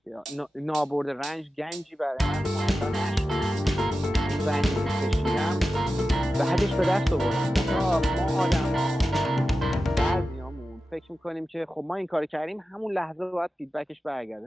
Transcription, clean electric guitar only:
2.20 2.40 A#3 medium
2.20 2.34 F4 loud
2.20 2.32 A4 loud
2.33 muted clean electric guitar stroke soft
2.45 muted clean electric guitar stroke soft
2.59 2.67 A#3 medium
2.59 2.68 F4 medium
2.59 2.69 A4 medium
2.82 muted clean electric guitar stroke soft
2.93 3.13 A#3 medium
2.93 3.06 F4 medium
2.93 3.05 A4 medium
3.06 muted clean electric guitar stroke soft
3.17 muted clean electric guitar stroke soft
3.29 3.38 A#3 medium
3.29 3.40 F4 medium
3.29 3.40 A4 medium
3.40 3.57 A#3 medium
3.40 3.54 F4 medium
3.40 3.52 A4 medium
3.53 muted clean electric guitar stroke medium
3.65 muted clean electric guitar stroke soft
3.78 3.89 A#3 medium
3.78 3.90 F4 medium
3.78 3.91 A#4 medium
3.90 muted clean electric guitar stroke soft
4.04 muted clean electric guitar stroke soft
4.14 4.34 A#3 medium
4.14 4.28 F4 loud
4.14 4.26 A4 loud
4.27 muted clean electric guitar stroke soft
4.39 muted clean electric guitar stroke soft
4.52 4.62 A#3 soft
4.52 4.62 F4 medium
4.52 4.63 A4 medium
4.76 muted clean electric guitar stroke soft
4.86 5.07 A#3 medium
4.86 5.00 F4 medium
4.86 4.99 A4 medium
5.00 muted clean electric guitar stroke soft
5.11 muted clean electric guitar stroke soft
5.25 5.35 A#3 medium
5.25 5.37 F4 medium
5.25 5.37 A4 medium
5.37 5.53 A#3 medium
5.37 5.50 F4 medium
5.37 5.49 A4 medium
5.50 muted clean electric guitar stroke soft
5.62 muted clean electric guitar stroke soft
5.75 5.86 A#3 medium
5.75 5.87 F4 medium
5.75 5.88 A#4 loud
5.87 muted clean electric guitar stroke medium
6.00 muted clean electric guitar stroke medium
6.11 6.30 D4 medium
6.11 6.23 E4 loud
6.11 6.22 A#4 loud
6.23 muted clean electric guitar stroke soft
6.34 muted clean electric guitar stroke soft
6.47 6.57 D4 soft
6.47 6.58 E4 medium
6.47 6.59 A#4 medium
6.71 muted clean electric guitar stroke medium
6.82 7.02 D4 medium
6.82 6.96 E4 medium
6.82 6.94 A#4 loud
6.95 muted clean electric guitar stroke soft
7.06 muted clean electric guitar stroke soft
7.20 7.30 D4 medium
7.20 7.30 E4 medium
7.20 7.32 A#4 medium
7.31 7.47 D4 medium
7.31 7.44 E4 medium
7.31 7.43 A#4 medium
7.44 muted clean electric guitar stroke medium
7.56 muted clean electric guitar stroke soft
7.68 7.79 D4 medium
7.68 7.79 E4 medium
7.68 7.80 C5 medium
7.80 muted clean electric guitar stroke soft
7.92 muted clean electric guitar stroke soft
8.03 8.23 D4 medium
8.03 8.15 E4 medium
8.03 8.13 A#4 medium
8.14 muted clean electric guitar stroke soft
8.26 muted clean electric guitar stroke soft
8.39 8.50 D4 soft
8.39 8.51 E4 medium
8.39 8.51 A#4 medium
8.63 muted clean electric guitar stroke soft
8.74 8.95 D4 medium
8.74 8.88 E4 medium
8.74 8.87 A#4 medium
8.88 muted clean electric guitar stroke soft
9.00 muted clean electric guitar stroke soft
9.13 9.22 D4 medium
9.13 9.24 E4 medium
9.13 9.24 A#4 medium
9.24 9.40 D4 medium
9.24 9.38 E4 medium
9.24 9.36 A#4 medium
9.38 muted clean electric guitar stroke soft
9.48 muted clean electric guitar stroke soft
9.61 9.72 D4 medium
9.61 9.73 E4 medium
9.61 9.74 C5 medium
9.73 muted clean electric guitar stroke soft
9.86 muted clean electric guitar stroke soft
9.97 10.13 A#3 medium
9.97 10.13 F4 loud
9.97 10.13 A4 loud

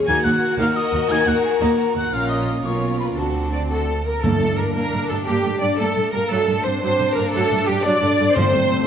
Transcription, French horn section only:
0.08 0.59 F#4 medium
0.59 1.97 A#4 medium
2.14 2.65 C#4 medium
2.65 3.17 F4 medium
3.17 3.52 F#4 soft
3.53 3.70 D4 soft
3.70 4.05 A3 soft
4.04 4.13 A#3 soft
4.23 4.57 A3 medium
4.58 4.75 A#3 medium
4.76 5.10 A#3 medium
5.09 5.26 A3 medium
5.26 5.60 G3 medium
5.61 5.79 D4 medium
5.79 6.14 A3 medium
6.14 6.31 A#3 medium
6.32 6.66 A3 medium
6.66 6.80 C4 medium
6.81 7.15 C4 medium
7.16 7.34 A#3 medium
7.33 7.68 A3 medium
7.67 7.75 G3 medium
7.84 8.35 D4 medium
8.35 8.87 C4 loud

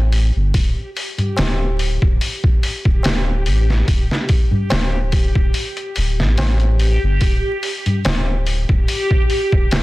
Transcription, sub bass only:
0.00 0.31 A1 medium
0.35 0.52 G1 medium
0.54 0.74 D1 medium
1.37 1.97 D1 medium
2.02 2.19 D1 loud
2.86 3.47 D1 medium
3.46 3.83 A1 medium
3.88 4.08 D1 medium
4.71 5.31 D1 medium
5.36 5.52 D1 medium
5.96 6.21 D1 medium
6.19 6.98 A1 medium
7.02 7.19 G1 medium
7.21 7.41 D1 medium
8.05 8.64 D1 medium
8.69 8.86 D1 loud
9.53 9.82 D1 medium

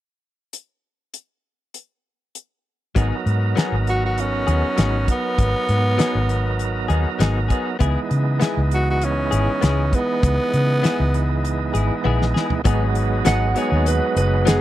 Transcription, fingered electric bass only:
2.96 3.10 G#1 medium
3.26 3.54 G#2 medium
3.72 4.44 G#1 medium
4.48 4.62 D#2 medium
4.64 muted fingered electric bass stroke soft
4.78 5.05 G#1 medium
5.39 5.53 G#1 medium
5.69 5.96 G#2 medium
6.15 6.86 G#1 medium
6.90 7.04 D#2 medium
7.05 muted fingered electric bass stroke soft
7.20 7.48 G#1 medium
7.81 7.95 C#2 medium
8.11 8.39 C#3 medium
8.57 9.29 C#2 medium
9.32 9.47 G#1 medium
9.63 9.90 C#2 medium
10.23 10.38 C#2 medium
10.54 10.81 C#3 medium
11.00 11.71 C#2 medium
11.74 11.89 G#1 medium
11.91 muted fingered electric bass stroke soft
12.05 12.33 A#1 medium
12.65 13.22 G#1 medium
13.26 13.54 G#1 medium
13.72 13.99 D#2 medium
14.16 14.58 F#1 medium

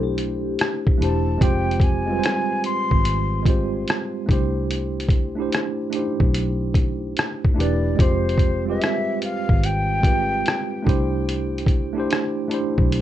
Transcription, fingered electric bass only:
0.00 0.55 B1 medium
1.01 1.38 E1 medium
1.41 2.20 F1 medium
2.92 3.84 G#1 medium
4.29 5.48 C2 loud
6.20 7.13 B1 medium
7.58 7.95 E1 medium
7.99 8.77 F1 medium
9.49 10.42 G#1 medium
10.87 12.06 C2 medium
12.78 13.01 B1 medium

